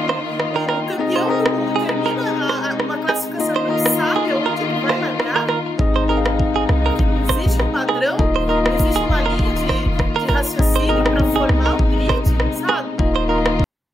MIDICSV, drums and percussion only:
0, 0, Header, 1, 2, 480
1, 0, Start_track
1, 0, Key_signature, -4, "major"
1, 0, Tempo, 600000
1, 794, Time_signature, 4, 2, 24, 8
1, 10914, End_track
2, 0, Start_track
2, 0, Title_t, "Drums"
2, 75, Note_on_c, 9, 37, 85
2, 155, Note_off_c, 9, 37, 0
2, 316, Note_on_c, 9, 37, 94
2, 396, Note_off_c, 9, 37, 0
2, 549, Note_on_c, 9, 37, 87
2, 629, Note_off_c, 9, 37, 0
2, 1165, Note_on_c, 9, 37, 116
2, 1245, Note_off_c, 9, 37, 0
2, 1512, Note_on_c, 9, 37, 84
2, 1592, Note_off_c, 9, 37, 0
2, 1995, Note_on_c, 9, 37, 80
2, 2075, Note_off_c, 9, 37, 0
2, 2237, Note_on_c, 9, 37, 92
2, 2317, Note_off_c, 9, 37, 0
2, 2469, Note_on_c, 9, 37, 88
2, 2549, Note_off_c, 9, 37, 0
2, 3085, Note_on_c, 9, 37, 110
2, 3165, Note_off_c, 9, 37, 0
2, 3915, Note_on_c, 9, 37, 85
2, 3995, Note_off_c, 9, 37, 0
2, 4157, Note_on_c, 9, 37, 92
2, 4237, Note_off_c, 9, 37, 0
2, 4388, Note_on_c, 9, 37, 83
2, 4468, Note_off_c, 9, 37, 0
2, 4634, Note_on_c, 9, 36, 105
2, 4714, Note_off_c, 9, 36, 0
2, 5005, Note_on_c, 9, 37, 115
2, 5085, Note_off_c, 9, 37, 0
2, 5116, Note_on_c, 9, 36, 91
2, 5196, Note_off_c, 9, 36, 0
2, 5353, Note_on_c, 9, 37, 88
2, 5433, Note_off_c, 9, 37, 0
2, 5593, Note_on_c, 9, 36, 88
2, 5673, Note_off_c, 9, 36, 0
2, 5834, Note_on_c, 9, 36, 81
2, 5835, Note_on_c, 9, 37, 83
2, 5914, Note_off_c, 9, 36, 0
2, 5915, Note_off_c, 9, 37, 0
2, 6076, Note_on_c, 9, 37, 93
2, 6156, Note_off_c, 9, 37, 0
2, 6309, Note_on_c, 9, 37, 84
2, 6389, Note_off_c, 9, 37, 0
2, 6553, Note_on_c, 9, 36, 108
2, 6633, Note_off_c, 9, 36, 0
2, 6925, Note_on_c, 9, 37, 119
2, 7005, Note_off_c, 9, 37, 0
2, 7036, Note_on_c, 9, 36, 90
2, 7116, Note_off_c, 9, 36, 0
2, 7513, Note_on_c, 9, 36, 89
2, 7593, Note_off_c, 9, 36, 0
2, 7754, Note_on_c, 9, 36, 80
2, 7754, Note_on_c, 9, 37, 86
2, 7834, Note_off_c, 9, 36, 0
2, 7834, Note_off_c, 9, 37, 0
2, 7992, Note_on_c, 9, 36, 95
2, 7996, Note_on_c, 9, 37, 93
2, 8072, Note_off_c, 9, 36, 0
2, 8076, Note_off_c, 9, 37, 0
2, 8228, Note_on_c, 9, 37, 85
2, 8232, Note_on_c, 9, 36, 90
2, 8308, Note_off_c, 9, 37, 0
2, 8312, Note_off_c, 9, 36, 0
2, 8473, Note_on_c, 9, 36, 107
2, 8553, Note_off_c, 9, 36, 0
2, 8845, Note_on_c, 9, 37, 117
2, 8925, Note_off_c, 9, 37, 0
2, 8956, Note_on_c, 9, 36, 94
2, 9036, Note_off_c, 9, 36, 0
2, 9194, Note_on_c, 9, 37, 89
2, 9274, Note_off_c, 9, 37, 0
2, 9434, Note_on_c, 9, 36, 92
2, 9514, Note_off_c, 9, 36, 0
2, 9675, Note_on_c, 9, 36, 78
2, 9676, Note_on_c, 9, 37, 88
2, 9755, Note_off_c, 9, 36, 0
2, 9756, Note_off_c, 9, 37, 0
2, 9918, Note_on_c, 9, 37, 92
2, 9998, Note_off_c, 9, 37, 0
2, 10149, Note_on_c, 9, 37, 88
2, 10229, Note_off_c, 9, 37, 0
2, 10393, Note_on_c, 9, 36, 106
2, 10473, Note_off_c, 9, 36, 0
2, 10765, Note_on_c, 9, 37, 115
2, 10845, Note_off_c, 9, 37, 0
2, 10876, Note_on_c, 9, 36, 93
2, 10914, Note_off_c, 9, 36, 0
2, 10914, End_track
0, 0, End_of_file